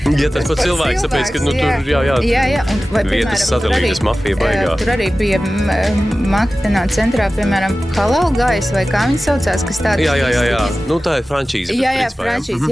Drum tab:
HH |xxxxxxxxxxxx----|xxxxxxxxxxxxxxxx|xxxxxxxxxxxxxxxx|xxxxxxxxxxxxxxxx|
CP |----x-----------|----x-------x---|----x-------x---|----x-------x---|
SD |----o-----------|----o-------o---|----o-------o---|----o-------o---|
BD |o--o--o---------|o--o--o-------o-|o--o--o-------o-|o--o--o-------o-|

HH |xxxxxxxxxxxxxxox|o---------------|
CP |----x-------x---|----------------|
SD |----o-------o---|o---------------|
BD |----------------|----------------|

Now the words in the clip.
Ja tas pats cilvēks, tāpēc, ka, nu, tur, jā, jā, jā, jā un, vai, vietas sadalītas arī, mafija baigā. Tur arī bija Manhetenā centrā, piemēram, halal gais, vai kā viņi saucās, kas tādas Jā, jā, jā, jā. Nu, tā ir frančīze. Jā, jā, principā, frančīze,